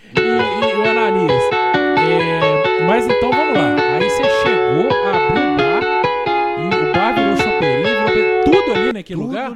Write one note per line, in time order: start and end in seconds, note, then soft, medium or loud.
0.17 0.40 F#4 medium
0.17 0.39 A4 medium
0.39 0.62 G#4 medium
0.39 0.62 B4 medium
0.62 0.83 A4 soft
0.62 0.84 C#5 medium
0.84 1.27 F#4 soft
0.84 1.27 A4 medium
1.29 1.52 G#4 soft
1.29 1.51 B4 medium
1.52 1.73 F#4 soft
1.52 1.74 A4 medium
1.74 1.97 D4 soft
1.74 1.96 F#4 medium
1.97 2.20 F#4 medium
1.97 2.19 A4 medium
2.19 2.43 G#4 soft
2.19 2.42 B4 medium
2.42 2.63 A4 medium
2.42 2.65 C#5 medium
2.65 3.08 F#4 soft
2.65 3.07 A4 medium
3.10 3.33 G#4 medium
3.10 3.32 B4 medium
3.32 3.54 F#4 medium
3.32 3.55 A4 medium
3.55 3.78 D4 medium
3.55 3.77 F#4 medium
3.78 4.01 F#4 medium
3.78 4.00 A4 medium
4.00 4.23 G#4 medium
4.00 4.23 B4 medium
4.23 4.44 A4 soft
4.23 4.46 C#5 medium
4.46 4.89 F#4 medium
4.46 4.88 A4 medium
4.90 5.14 G#4 medium
4.90 5.13 B4 medium
5.13 5.35 F#4 soft
5.13 5.36 A4 medium
5.36 5.59 D4 medium
5.36 5.59 F#4 medium
5.59 5.82 F4 medium
5.59 5.81 G#4 medium
5.81 6.04 F#4 soft
5.81 6.03 A4 medium
6.04 6.25 G#4 medium
6.04 6.26 B4 medium
6.26 6.69 F4 soft
6.26 6.69 G#4 medium
6.71 6.95 F#4 soft
6.71 6.94 A4 medium
6.94 7.15 F4 medium
6.94 7.17 G#4 medium
7.17 7.40 C#4 soft
7.17 7.39 F4 medium
7.39 7.62 F#4 medium
7.39 7.61 A4 medium
7.62 7.85 G#4 medium
7.62 7.85 B4 medium
7.85 8.06 A4 medium
7.85 8.07 C#5 medium
8.07 8.50 F#4 medium
8.07 8.50 A4 medium
8.52 8.75 G#4 medium
8.52 8.74 B4 medium
8.75 8.91 F#4 soft
8.75 8.91 A4 medium